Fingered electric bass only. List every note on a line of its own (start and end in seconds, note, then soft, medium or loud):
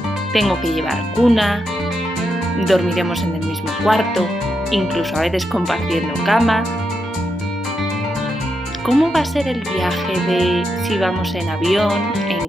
0.04 0.33 G2 medium
0.41 0.80 C2 loud
0.91 1.11 G2 loud
1.16 1.36 E2 medium
1.41 1.71 F2 medium
1.79 2.08 F2 medium
2.16 2.36 F3 medium
2.42 2.80 F2 medium
2.80 3.08 G2 loud
3.16 3.41 F2 medium
3.41 3.71 G2 medium
3.79 4.08 G2 medium
4.17 4.36 G3 medium
4.41 4.79 C2 medium
4.79 5.08 A1 loud
5.16 5.40 E2 medium
5.40 5.70 F2 medium
5.78 6.07 F2 loud
6.15 6.35 F3 medium
6.39 6.78 F2 medium
6.78 7.07 G2 loud
7.16 7.40 F2 medium
7.40 7.70 G2 medium
7.78 8.07 G2 medium
8.15 8.35 D2 medium
8.40 8.78 C2 loud
8.78 9.07 A1 medium
9.15 9.40 E2 medium
9.40 9.70 F2 medium
9.77 10.07 F2 medium
10.16 10.35 F3 medium
10.41 10.78 F2 loud
10.78 11.07 G2 medium
11.15 11.40 F2 loud
11.40 11.70 G2 medium
11.78 12.07 G2 medium
12.15 12.35 G3 medium
12.41 12.45 C2 medium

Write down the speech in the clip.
¿Tengo que llevar cuna? ¿Dormiremos en el mismo cuarto? Incluso a veces compartiendo cama. ¿Cómo va a ser el viaje de si vamos en avión, en